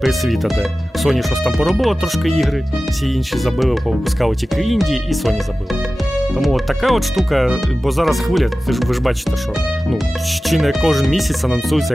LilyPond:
<<
  \new Staff \with { instrumentName = "Violin section" } { \time 4/4 \key e \lydian \tempo 4 = 101 dis''16 r8 e''16 r8 e''16 r16 dis''8. r8 dis''16 r16 e''16 | r8 dis''16 r8. b'16 r4. r16 cis''16 r16 | dis''16 r8 e''16 r8 dis''16 r16 cis''8. r8 cis''16 r16 dis''16 | r8 dis''16 r8. ais'16 r4. r16 cis''16 r16 |
dis''16 r8 e''16 r8 e''16 r16 dis''8. r8 dis''16 r16 e''16 | }
  \new Staff \with { instrumentName = "Synth pluck" } { \time 4/4 \key e \lydian r8 <e gis b dis'>8 r8 <e gis b dis'>8 r8 <e gis b e'>8 r8 <e gis b dis'>8 | r8 <e gis cis' dis'>8 r8 <e gis cis' dis'>8 r8 <e gis cis' dis'>8 r8 <e gis cis' e'>8 | r8 <fis ais cis' dis'>8 r8 <fis ais cis' fis'>8 r8 <fis ais cis' fis'>8 r8 <fis ais cis' dis'>8 | r8 <fis ais b dis'>8 r8 <fis ais b fis'>8 r8 <fis ais b dis'>8 r8 <fis ais b dis'>8 |
r8 <e gis b dis'>8 r8 <e gis b dis'>8 r8 <e gis b dis'>8 r8 <e gis b dis'>8 | }
  \new Staff \with { instrumentName = "FM bass" } { \clef bass \time 4/4 \key e \lydian e,8. e,8. dis,8 e,8. dis,8. e,8 | cis,8. cis,8. b,,8 cis,8. b,,8. cis,8 | fis,,8. fis,,8. e,,8 fis,,8. e,,8. fis,,8 | b,,8. b,,8. ais,,8 b,,8. ais,,8. b,,8 |
e,8. e,8. dis,8 e,8. dis,8. e,8 | }
  \new DrumStaff \with { instrumentName = "Drums" } \drummode { \time 4/4 bd8. bd16 ss8 ss16 ss16 bd8 bd16 bd16 ss4 | bd8. bd16 r8 ss8 bd16 ss8 <bd ss>16 r8 bd8 | bd8. bd16 ss8 ss16 ss16 bd8. bd16 ss8 ss8 | bd8. bd16 r8 ss8 bd16 ss8 <bd ss>16 r8 bd8 |
bd8. bd16 ss8 ss16 ss16 bd8 bd16 bd16 ss4 | }
>>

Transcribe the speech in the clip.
PS Vita, де Sony щось там поробила трошки ігри, всі інші забили, повипускали тільки Індії, і Sony забила. Тому от така от штука, бо зараз хвиля, ти ж ви ж бачите, що ну, чи не кожен місяць анонсується